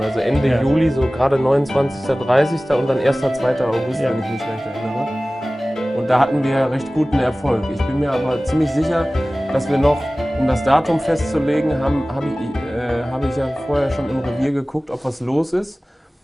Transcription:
Already playing: nylon-string guitar A2
0.00 nylon-string guitar A3 D4 F4, charango A4 D5 F5, pan flute E5, quena F5
0.17 pan flute D5, charango D5 F5, quena E5
0.33 nylon-string guitar A2, charango E4 A4 C5 E5 A5, pan flute C5, quena C5, bombo low
0.67 nylon-string guitar A3 C4 E4, charango E4 A4 E5 A5, bombo low
0.85 charango E4 A4 A5, bombo low
1.01 nylon-string guitar E2, charango E4 A4 C5 E5 A5, bombo low
1.35 nylon-string guitar A3 C4 E4, charango E4 A4 E5 A5
1.52 charango E4 A4 A5
1.69 nylon-string guitar G2, charango G4 B4 D5 G5 B5
2.03 nylon-string guitar G3 B3 D4, charango B4 D5 G5 B5
2.20 charango B4 D5 B5
2.37 nylon-string guitar D3, charango G4 B4 D5 G5 B5
2.71 nylon-string guitar G3 B3 D4, quena B4, pan flute B4, charango B4 D5 G5 B5
2.86 charango B4 D5 B5, pan flute C5, quena D5
2.93 quena C5
3.05 nylon-string guitar C3, charango E4 G4 C5 E5 G5
3.21 pan flute E5, quena E5
3.38 nylon-string guitar G3 C4 E4, charango E4 C5 E5 G5, pan flute D5, quena E5
3.42 quena D5
3.55 charango E4 C5 G5
3.72 nylon-string guitar G2, charango E4 G4 C5 E5 G5, quena C5, pan flute C5
3.90 pan flute E5, quena F5
3.94 quena E5
4.05 nylon-string guitar G3 C4 E4, charango E4 C5 E5 G5
4.22 charango E4 C5 G5, pan flute G5, quena G5
4.39 nylon-string guitar D3, charango A4 D5 F5, pan flute F5, quena A5
4.57 pan flute E5, quena F5
4.73 nylon-string guitar A3 D4 F4, charango A4 D5 F5, pan flute E5, quena G#5
4.85 pan flute F5, quena A5
4.90 charango D5 F5
5.06 nylon-string guitar A2, charango A4 D5 F5
5.41 nylon-string guitar A3 D4 F4, charango A4 D5 F5, pan flute E5, quena F5
5.58 pan flute D5, charango D5 F5, quena E5
5.76 nylon-string guitar A2, charango E4 A4 C5 E5 A5, pan flute C5, quena C5
6.10 nylon-string guitar A3 C4 E4, charango E4 A4 E5 A5
6.27 charango E4 A4 A5
6.43 nylon-string guitar E2, charango E4 A4 C5 E5 A5
6.78 nylon-string guitar A3 C4 E4, charango E4 A4 E5 A5
6.95 charango E4 A4 A5
7.12 nylon-string guitar G2, charango G4 B4 D5 G5 B5, bombo low
7.45 nylon-string guitar G3 B3 D4, charango B4 D5 G5 B5, bombo low
7.62 charango B4 D5 B5, bombo low
7.79 nylon-string guitar D3, charango G4 B4 D5 G5 B5, bombo low
8.12 nylon-string guitar G3 B3 D4, pan flute B4, charango B4 D5 G5 B5, quena B4, bombo rim
8.30 charango B4 D5 B5, pan flute C5, quena C5
8.47 nylon-string guitar C3, charango E4 G4 C5 E5 G5, bombo low
8.60 quena E5 G5, pan flute G5
8.65 pan flute E5
8.80 nylon-string guitar G3 C4 E4, charango E4 C5 E5 G5, pan flute D5, quena D5 E5, bombo low
8.99 charango E4 C5 G5, bombo low
9.13 nylon-string guitar G2, charango E4 G4 C5 E5 G5, quena C5, pan flute C5, bombo low
9.31 pan flute E5, quena F5
9.36 quena E5
9.48 nylon-string guitar G3 C4 E4, charango E4 C5 E5 G5, bombo rim
9.65 charango E4 C5 G5, quena G5, pan flute G5
9.82 nylon-string guitar D3, charango A4 D5 F5, pan flute F5, quena A5, bombo low
10.00 pan flute E5, quena F5
10.17 nylon-string guitar A3 D4 F4, charango A4 D5 F5, pan flute D5, quena F5 G5, bombo low
10.34 charango D5 F5, bombo low
10.51 nylon-string guitar A2, charango A4 D5 F5, bombo low
10.84 nylon-string guitar A3 D4 F4, charango A4 D5 F5, pan flute E5, quena F5, bombo rim
11.01 pan flute D5, charango D5 F5, quena E5
11.18 nylon-string guitar A2, charango E4 A4 C5 E5 A5, quena C5, pan flute C5, bombo low
11.53 nylon-string guitar A3 C4 E4, charango E4 A4 E5 A5
11.69 charango E4 A4 A5, bombo low
11.85 nylon-string guitar E2, charango E4 A4 C5 E5 A5, bombo low
12.21 nylon-string guitar A3 C4 E4, charango E4 A4 E5 A5
12.37 charango E4 A4 A5
12.54 nylon-string guitar C3, charango E4 G4 C5 E5 G5, bombo low
12.89 charango E4 C5 E5 G5, nylon-string guitar E4, bombo rim, bombo low
13.05 charango E4 C5 G5
13.22 charango E4 G4 C5 E5 G5, nylon-string guitar G4, pan flute C5, bombo low
13.40 pan flute E5
13.56 charango E4 C5 E5 G5, nylon-string guitar E4, bombo rim
13.73 charango E4 C5 G5, pan flute D5, bombo low
13.89 nylon-string guitar G2, charango E4 G4 C5 E5 G5, bombo low
14.09 pan flute C5
14.24 charango E4 C5 E5 G5, nylon-string guitar E4, pan flute D5, bombo rim, bombo low
14.42 charango E4 C5 G5

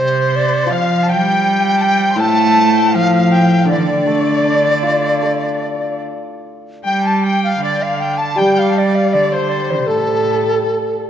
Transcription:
Already playing: cello C3, erhu C5
0.00 dizi C5
0.36 dizi D5
0.66 hammered dulcimer F3, cello F3, erhu F5
0.73 dizi F5
1.03 cello G3, erhu A5
1.09 erhu G5, dizi G5
1.77 erhu A5
1.82 erhu G5
2.12 hammered dulcimer A2, cello A3, erhu C6
2.17 erhu A5, dizi A5
2.74 erhu G5
2.91 cello F3, erhu F5
2.95 dizi F5
3.32 dizi G5
3.65 hammered dulcimer D3, cello D3, erhu D5
3.71 dizi D5
4.06 hammered dulcimer A3
4.45 hammered dulcimer D4
4.83 hammered dulcimer F4
5.22 hammered dulcimer A4
6.84 cello G3, erhu G5, dizi G5
7.04 erhu A5, dizi A5
7.17 erhu A5
7.23 erhu G5, dizi G5
7.44 dizi F5
7.60 cello D3, erhu D5 F5, dizi D5
7.73 erhu G5
7.81 erhu F5, dizi F5
8.00 dizi G5
8.18 dizi A5, erhu A5
8.36 hammered dulcimer G3, dizi G5, erhu G5
8.40 cello G3
8.55 erhu F6 G6
8.59 dizi F5, erhu D6
8.69 erhu F5 G5 A5
8.78 erhu D5, dizi D5
8.95 dizi F5
9.13 cello D3, dizi D5, erhu D5
9.32 erhu C5, dizi C5
9.49 dizi D5
9.70 cello C3, dizi C5
9.87 dizi A4, erhu A4
9.92 cello A2

